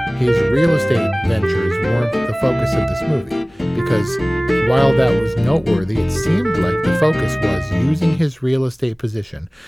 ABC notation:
X:1
M:4/4
L:1/8
Q:"Swing" 1/4=204
K:Fmix
V:1 name="Clarinet"
z B2 c c2 =e g | z G2 A c d e =e- | =e6 z2 | z F2 G F2 A B- |
B4- B z3 | z G2 A A2 c e- | e4- e z3 |]
V:2 name="Steel-string acoustic guitar"
[C,G,B,=EG] z [C,G,B,EG] z [C,G,B,EG] z [C,G,B,EG] z | [F,CEA] z [F,CEA] z [D,A,C^FA] z [D,A,CFA] z | [C,G,B,=EG] z [C,G,B,EG] z [C,G,B,EG] z [C,G,B,EG] z | [F,CEA] z [F,CEA] z [F,CEA] z [F,CEA] z |
[F,_A,DFB] z [F,A,DFB] z [F,A,DFB] z [F,A,DFB] z | [F,CEA] z [F,CEA] z [F,CEA] z [F,CEA] z | [C,G,B,EG] z [C,G,B,EG] z [F,CEA] z [F,CEA] z |]
V:3 name="Upright bass" clef=bass
C,,4 G,,4 | F,,4 D,,4 | C,,4 G,,,4 | F,,,4 C,,4 |
B,,,4 F,,,4 | F,,,2 G,,,2 A,,,2 B,,,2 | C,,4 F,,4 |]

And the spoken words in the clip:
His real estate ventures weren't the focus of this movie because while that was noteworthy, it seemed like the focus was using his real estate position